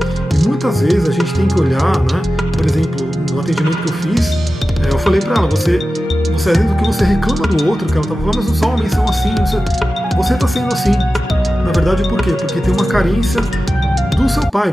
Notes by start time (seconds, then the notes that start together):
Already playing: F1 C3 F3 G#3 C4 G#4 G5
0.01 F3 C5, cross-stick, closed hi-hat
0.06 closed hi-hat
0.11 closed hi-hat
0.16 closed hi-hat
0.31 F2 C4 G#4, kick, closed hi-hat
0.34 closed hi-hat
0.36 closed hi-hat
0.38 closed hi-hat
0.41 closed hi-hat
0.43 F3, closed hi-hat
0.61 F4, closed hi-hat
0.75 G#2
0.90 C3, kick, closed hi-hat
1.05 F3, closed hi-hat
1.20 F4, cross-stick, closed hi-hat
1.35 F2, closed hi-hat
1.50 F4, closed hi-hat
1.57 closed hi-hat
1.65 F2
1.79 F2 F3 F4, closed hi-hat
1.94 C3, kick, closed hi-hat
2.09 C3, closed hi-hat
2.24 F1, closed hi-hat
2.39 F3, cross-stick, closed hi-hat
2.54 kick, closed hi-hat
2.59 kick
2.63 kick
2.68 F2 C4, kick, closed hi-hat
2.73 kick
2.78 kick
2.83 F3, closed hi-hat
2.98 F4, closed hi-hat
3.13 closed hi-hat
3.28 G#3, closed hi-hat
3.43 D#3, closed hi-hat
3.48 closed hi-hat
3.53 closed hi-hat
3.58 F3, cross-stick, closed hi-hat
3.72 F3, closed hi-hat
3.87 D#3, closed hi-hat
4.02 C4, closed hi-hat
4.17 D#2 D#3 G3 A#3 F4 A#4 D#5, kick, closed hi-hat, crash
4.32 A#2, claves
4.47 A#2 D5, closed hi-hat
4.62 D#1, kick, claves
4.69 kick
4.76 D#3, kick
4.84 kick
4.91 kick, closed hi-hat
5.06 D#2 A#3, cross-stick, claves
5.21 D#3, closed hi-hat
5.36 D#4 C5, kick, claves
5.51 G2, closed hi-hat
5.56 closed hi-hat
5.61 closed hi-hat
5.66 A#2 A#4, kick
5.80 D#3, claves
5.95 D#4, closed hi-hat
6.10 D#2, claves
6.25 D#4, closed hi-hat
6.40 D#2, cabasa
6.42 cabasa
6.45 cabasa
6.47 cabasa
6.50 cabasa
6.52 D#2 D#3 G4 G5, kick, closed hi-hat, cabasa, claves
6.70 A#2
6.84 A#2, claves
6.99 D#1, kick, closed hi-hat
7.14 D#3
7.29 closed hi-hat, claves
7.36 closed hi-hat
7.44 D#2 A#3, cross-stick, closed hi-hat
7.51 closed hi-hat
7.59 D#3, closed hi-hat, claves
7.74 D#4
7.88 D#2, cabasa
8.03 A#2, closed hi-hat
8.18 D#1 D#3
8.33 D#4, closed hi-hat, claves
8.48 D#2, cabasa
8.63 D#4, cross-stick, closed hi-hat
8.77 D#2, claves
8.92 B1 B2 C#3 F#3 B3 F#4 C#5 F#5, kick
9.07 F#2, closed hi-hat, claves
9.12 claves
9.17 claves
9.22 F#2, claves
9.27 claves
9.32 claves
9.37 F#1, kick
9.52 B2 F5, claves
9.66 kick, closed hi-hat
9.70 closed hi-hat
9.74 closed hi-hat
9.78 B1 F#3, cross-stick, closed hi-hat
9.96 B2, claves
10.04 G#5
10.11 B3 F#5, kick, closed hi-hat
10.26 C#2, claves
10.41 F#2, kick, closed hi-hat
10.56 B2, claves
10.71 B3, closed hi-hat
10.78 closed hi-hat
10.85 B1, closed hi-hat
10.93 closed hi-hat
11.00 B3, claves
11.15 B1, cross-stick, closed hi-hat, cabasa
11.30 B1 B2 G#4 D#5, kick, claves
11.45 F#2, closed hi-hat
11.60 F#2
11.74 F#1, kick, closed hi-hat
11.89 B2 C#5
12.04 claves
12.19 B1 F#3, cross-stick, closed hi-hat
12.29 closed hi-hat
12.34 B2
12.39 closed hi-hat
12.49 B3 A#4, closed hi-hat, claves
12.64 B1, cabasa
12.68 cabasa
12.74 cabasa
12.78 A#2, closed hi-hat, cabasa, claves
12.83 cabasa
12.88 cabasa
12.93 F#1 B2
13.08 D#3
13.23 C#2 F#3, closed hi-hat, cabasa, claves
13.30 closed hi-hat, cabasa
13.38 F#1 B2, cross-stick, cabasa
13.43 closed hi-hat, cabasa
13.53 F#1 B3, closed hi-hat, claves
13.67 C2 C3 D#3 A#3 C4 G4 A#4 G5, kick, closed hi-hat
13.82 G2, claves
13.97 G2 F5, closed hi-hat
14.12 G1, kick, claves
14.27 C3
14.42 kick, closed hi-hat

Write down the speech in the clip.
E muitas vezes a gente tem que olhar, né? por exemplo, no atendimento que eu fiz, é, eu falei para ela: você, você, às vezes, o que você reclama do outro, que ela estava falando, mas os homens são assim, você está sendo assim. Na verdade, por quê? Porque tem uma carência do seu pai.